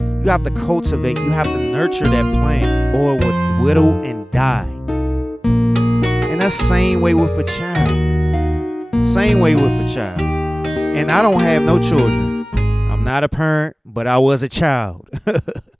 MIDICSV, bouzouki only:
0, 0, Header, 1, 2, 480
1, 0, Start_track
1, 0, Key_signature, -6, "minor"
1, 0, Tempo, 592300
1, 694, Time_signature, 4, 2, 24, 8
1, 2120, Tempo, 573614
1, 6920, Tempo, 605449
1, 8840, Tempo, 587084
1, 10745, End_track
2, 0, Start_track
2, 0, Title_t, "Bouzouki"
2, 0, Program_c, 0, 25
2, 0, Note_on_c, 0, 63, 64
2, 186, Note_off_c, 0, 63, 0
2, 940, Note_on_c, 0, 68, 74
2, 1158, Note_off_c, 0, 68, 0
2, 1167, Note_on_c, 0, 66, 77
2, 1656, Note_off_c, 0, 66, 0
2, 1659, Note_on_c, 0, 65, 76
2, 2093, Note_off_c, 0, 65, 0
2, 2136, Note_on_c, 0, 63, 63
2, 2620, Note_on_c, 0, 72, 89
2, 2624, Note_off_c, 0, 63, 0
2, 3054, Note_off_c, 0, 72, 0
2, 4747, Note_on_c, 0, 68, 94
2, 4967, Note_off_c, 0, 68, 0
2, 4980, Note_on_c, 0, 66, 87
2, 5137, Note_on_c, 0, 68, 77
2, 5145, Note_off_c, 0, 66, 0
2, 5287, Note_off_c, 0, 68, 0
2, 5293, Note_on_c, 0, 70, 91
2, 5445, Note_off_c, 0, 70, 0
2, 5448, Note_on_c, 0, 68, 81
2, 6184, Note_on_c, 0, 65, 65
2, 6203, Note_off_c, 0, 68, 0
2, 6412, Note_off_c, 0, 65, 0
2, 6415, Note_on_c, 0, 66, 73
2, 6476, Note_off_c, 0, 66, 0
2, 6504, Note_on_c, 0, 68, 67
2, 6529, Note_on_c, 0, 66, 69
2, 6554, Note_off_c, 0, 68, 0
2, 7660, Note_on_c, 0, 63, 61
2, 7835, Note_off_c, 0, 66, 0
2, 7874, Note_off_c, 0, 63, 0
2, 7889, Note_on_c, 0, 63, 65
2, 8371, Note_off_c, 0, 63, 0
2, 8374, Note_on_c, 0, 67, 72
2, 8736, Note_off_c, 0, 67, 0
2, 8738, Note_on_c, 0, 63, 62
2, 9066, Note_off_c, 0, 63, 0
2, 9097, Note_on_c, 0, 65, 67
2, 9278, Note_off_c, 0, 65, 0
2, 9288, Note_on_c, 0, 68, 53
2, 9333, Note_off_c, 0, 68, 0
2, 9345, Note_on_c, 0, 67, 83
2, 9824, Note_off_c, 0, 67, 0
2, 9827, Note_on_c, 0, 70, 83
2, 10305, Note_off_c, 0, 70, 0
2, 10308, Note_on_c, 0, 68, 70
2, 10745, Note_off_c, 0, 68, 0
2, 10745, End_track
0, 0, End_of_file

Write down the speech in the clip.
you have to cultivate, you have to nurture that plant or it will whittle and die. And that's same way with a child. Same way with a child. And I don't have no children. I'm not a parent, but I was a child.